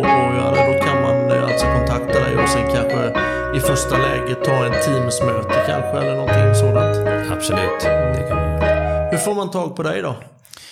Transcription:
0.03 1.05 F#2 loud
0.03 0.52 C#4 medium
0.03 0.52 F#4 medium
0.03 0.52 G#4 medium
0.03 0.51 C#5 loud
0.08 0.51 C#5 medium
0.08 0.56 G#5 loud
0.52 0.80 C#4 soft
0.52 0.80 F#4 soft
0.52 0.81 C#5 medium
0.52 1.42 C#5 medium
0.57 1.49 F#5 loud
0.81 1.30 C#4 medium
0.81 1.30 F#4 medium
0.81 1.30 G#4 medium
0.81 1.29 C#5 medium
1.30 1.59 C#4 soft
1.30 1.60 F#4 soft
1.30 1.60 C#5 medium
1.48 2.06 B4 medium
1.48 2.13 D#5 medium
1.60 1.91 C#2 medium
1.60 2.08 C#4 medium
1.60 2.08 F#4 medium
1.60 2.09 G#4 medium
1.60 2.07 C#5 medium
2.08 2.78 C#2 medium
2.08 2.36 C#4 soft
2.08 2.37 F#4 soft
2.08 2.36 A#4 medium
2.08 2.37 C#5 medium
2.13 2.38 C#5 medium
2.37 3.15 C#4 medium
2.37 3.15 F#4 medium
2.37 3.14 G#4 medium
2.37 3.15 C#5 medium
2.37 2.84 C#5 medium
2.43 2.90 F#5 medium
2.90 3.15 B4 medium
2.90 3.19 D#5 medium
3.15 4.17 B1 medium
3.15 3.64 D#4 medium
3.15 3.63 F#4 medium
3.15 3.62 F#4 medium
3.15 3.64 B4 medium
3.15 3.62 C#5 medium
3.19 3.68 C#5 medium
3.63 3.92 D#4 soft
3.63 3.92 F#4 soft
3.63 3.92 C#5 medium
3.68 4.40 F#4 medium
3.68 4.47 B4 medium
3.92 4.42 D#4 medium
3.92 4.42 F#4 medium
3.92 4.42 B4 medium
3.92 4.40 C#5 medium
4.41 4.70 D#4 soft
4.41 4.70 F#4 soft
4.41 4.70 A#4 medium
4.41 4.71 C#5 soft
4.47 4.74 C#5 medium
4.71 5.03 F#2 medium
4.71 5.20 D#4 medium
4.71 5.20 F#4 medium
4.71 5.20 B4 medium
4.71 5.46 B4 medium
4.71 5.19 C#5 medium
4.71 5.53 D#5 medium
5.20 5.89 F#2 medium
5.20 5.48 D#4 soft
5.20 5.49 F#4 soft
5.20 5.50 C#5 medium
5.49 6.27 D#4 medium
5.49 6.28 F#4 medium
5.49 6.27 B4 medium
5.49 6.28 C#5 medium
5.49 5.96 D#5 medium
5.54 6.01 F#5 medium
6.01 6.27 B4 medium
6.01 6.30 D#5 medium
6.26 7.28 G#1 medium
6.26 6.76 D#4 medium
6.26 6.75 G#4 medium
6.26 6.74 G#4 medium
6.26 6.76 B4 medium
6.26 6.74 D#5 medium
6.32 6.80 C#5 medium
6.75 7.04 D#4 soft
6.75 7.05 G#4 soft
6.75 7.05 D#5 medium
6.80 7.05 G#4 medium
6.80 7.08 B4 medium
7.05 7.53 D#4 medium
7.05 7.52 G#4 medium
7.05 7.51 D#5 medium
7.10 7.22 B4 medium
7.22 7.58 A#4 medium
7.52 7.82 D#4 soft
7.52 7.82 G#4 soft
7.52 7.82 D#5 medium
7.57 7.83 A#4 medium
7.57 7.86 C#5 medium
7.82 8.14 D#2 medium
7.82 8.32 D#4 medium
7.82 8.31 G#4 medium
7.82 8.31 B4 medium
7.82 8.58 B4 medium
7.82 8.30 D#5 medium
7.87 8.65 D#5 medium
8.30 9.00 D#2 medium
8.30 8.60 D#4 soft
8.30 8.60 G#4 soft
8.30 8.60 D#5 medium
8.61 9.33 D#4 medium
8.61 9.33 G#4 medium
8.61 9.33 B4 medium
8.61 9.33 D#5 medium
8.65 9.08 D#5 medium
8.65 9.13 F#5 medium
9.12 9.33 B4 medium
9.12 9.33 D#5 medium

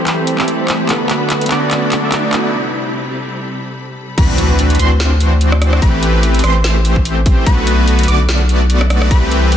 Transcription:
0.00 0.87 E3 medium
0.00 0.87 G3 medium
0.00 0.35 A3 medium
0.00 0.87 A3 medium
0.00 0.35 C4 medium
0.00 0.87 C4 medium
0.00 0.36 E4 medium
0.00 0.36 G4 medium
0.00 0.87 G4 medium
0.00 4.14 A4 medium
0.00 0.37 C5 medium
0.00 0.87 C5 loud
0.00 4.14 B5 medium
0.00 riser medium
0.07 clap medium
0.07 closed hi-hat medium
0.27 closed hi-hat medium
0.36 0.86 A3 medium
0.36 0.86 C4 medium
0.36 0.87 E4 medium
0.36 0.87 G4 medium
0.36 0.88 D5 medium
0.36 clap medium
0.48 closed hi-hat medium
0.68 clap medium
0.68 closed hi-hat medium
0.87 1.48 D3 medium
0.87 2.52 F#3 medium
0.87 1.47 A3 medium
0.87 1.48 A3 medium
0.87 1.48 B3 medium
0.87 2.52 D4 medium
0.87 1.48 D4 medium
0.87 1.48 F#4 medium
0.87 1.49 F#4 medium
0.87 1.48 B4 medium
0.87 1.49 B4 medium
0.87 clap medium
0.87 closed hi-hat medium
1.10 clap medium
1.10 closed hi-hat medium
1.30 clap medium
1.30 closed hi-hat medium
1.41 closed hi-hat soft
1.46 1.99 A3 medium
1.46 2.00 B3 medium
1.46 closed hi-hat medium
1.50 2.51 D3 medium
1.50 2.51 A3 medium
1.50 2.51 B3 medium
1.50 2.00 D4 medium
1.50 2.51 F#4 medium
1.50 2.01 F#4 medium
1.50 2.51 D5 loud
1.50 2.01 D5 medium
1.50 clap medium
1.50 closed hi-hat medium
1.71 clap medium
1.71 closed hi-hat medium
1.92 clap medium
1.92 closed hi-hat medium
2.01 2.50 A3 medium
2.01 2.51 B3 medium
2.01 2.51 D4 medium
2.01 2.52 F#4 medium
2.05 2.52 E5 medium
2.12 clap medium
2.12 closed hi-hat medium
2.33 clap medium
2.33 closed hi-hat medium
2.53 4.16 C3 medium
2.53 4.16 G3 medium
2.53 4.16 C4 medium
4.18 4.77 D2 loud
4.18 4.77 E3 medium
4.18 4.77 C4 medium
4.18 4.77 D4 medium
4.18 4.77 F#4 medium
4.18 4.77 B4 medium
4.18 4.77 B5 medium
4.18 kick loud
4.18 closed hi-hat medium
4.18 crash loud
4.18 impact medium
4.38 closed hi-hat medium
4.59 closed hi-hat medium
4.70 closed hi-hat medium
4.75 closed hi-hat medium
4.79 5.80 D2 loud
4.79 5.80 E3 loud
4.79 5.80 C4 medium
4.79 5.80 D4 medium
4.79 5.80 F#4 medium
4.79 5.80 C5 loud
4.79 5.80 C6 loud
4.79 closed hi-hat medium
5.00 snare loud
5.00 closed hi-hat medium
5.20 closed hi-hat medium
5.41 closed hi-hat medium
5.52 cross-stick medium
5.62 cross-stick medium
5.62 closed hi-hat medium
5.73 cross-stick medium
5.82 6.42 A1 loud
5.82 6.41 E3 medium
5.82 6.41 A3 medium
5.82 6.41 C4 medium
5.82 6.41 G4 medium
5.82 6.41 B4 medium
5.82 6.42 B5 medium
5.82 kick loud
5.82 closed hi-hat medium
6.03 closed hi-hat medium
6.23 closed hi-hat medium
6.34 closed hi-hat soft
6.39 closed hi-hat medium
6.44 7.45 A1 loud
6.44 7.44 E3 loud
6.44 7.44 A3 medium
6.44 7.44 C4 medium
6.44 7.44 G4 medium
6.44 7.44 C5 loud
6.44 7.44 C6 loud
6.44 cross-stick medium
6.44 closed hi-hat medium
6.64 snare loud
6.64 closed hi-hat medium
6.85 closed hi-hat medium
6.96 kick medium
7.05 closed hi-hat medium
7.26 kick loud
7.26 closed hi-hat medium
7.46 8.06 B1 loud
7.46 8.06 D3 medium
7.46 8.06 A3 medium
7.46 8.06 B3 medium
7.46 8.06 F#4 medium
7.46 8.06 B4 medium
7.46 8.06 B5 medium
7.46 kick loud
7.46 closed hi-hat medium
7.67 closed hi-hat medium
7.88 closed hi-hat medium
7.99 closed hi-hat soft
8.03 closed hi-hat medium
8.08 9.12 B1 loud
8.08 9.09 D3 medium
8.08 9.09 A3 medium
8.08 9.09 B3 medium
8.08 9.09 F#4 medium
8.08 9.09 D5 loud
8.08 9.09 D6 loud
8.08 closed hi-hat medium
8.29 snare loud
8.29 closed hi-hat medium
8.49 closed hi-hat medium
8.70 closed hi-hat medium
8.81 cross-stick medium
8.90 cross-stick medium
8.90 closed hi-hat medium
9.02 cross-stick medium
9.11 9.56 C2 loud
9.11 9.56 E3 medium
9.11 9.56 A3 medium
9.11 9.56 C4 medium
9.11 9.56 G4 medium
9.11 9.56 B4 medium
9.11 9.56 B5 medium
9.11 kick loud
9.11 closed hi-hat medium
9.31 closed hi-hat medium
9.52 closed hi-hat medium

